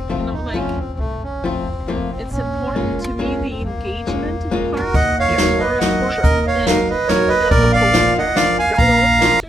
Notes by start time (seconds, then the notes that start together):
Already playing: F1 C4
0.10 F3 A3 C4 F4
0.33 D#4
0.54 F3 A3 C4 C#4 F4
0.78 C4
0.97 C2 A3
1.23 C#4
1.42 F3 A3 C4 F4
1.87 F3 A3 A#3 C4 F4
2.11 C4
2.31 A#1 C#4
2.76 G#3 A#3 C#4 F4
3.00 F4
3.19 G#3 A#3 C#4 F4
3.50 C4
3.61 F2 A#3
4.07 G#3 A#3 C#4 F4
4.51 G#3 A#3 C#4 F4
4.75 F#4 A#4
4.94 D#2 D#5 F#5, kick, closed hi-hat
5.19 C#5 F5
5.38 F#3 A#3 D#4 F#4, snare, closed hi-hat
5.59 B4 D#5
5.79 F#3 A#3 D#4 D#5 F#5, snare, closed hi-hat
5.83 F#4
6.22 D#2 A#4 D#5, kick, closed hi-hat
6.47 C#5 F5
6.67 F#3 A#3 D#4 F#4 A#4 F5, snare, closed hi-hat
6.90 B4 D#5
7.07 F#3 A#3 D#4 A#4 C#5, snare, closed hi-hat
7.12 F#4
7.28 B4 D#5
7.50 A#1 A#4 D5, kick, closed hi-hat
7.73 D5 F5
7.93 F3 A#3 D4 F4, snare, closed hi-hat
8.18 D#5 F#5
8.36 F3 A#3 D4 F4 D5 F5, snare, closed hi-hat
8.59 F5 G#5
8.78 A#1 F5 A#5, kick, closed hi-hat
9.21 F3 A#3 D4 F4, snare, closed hi-hat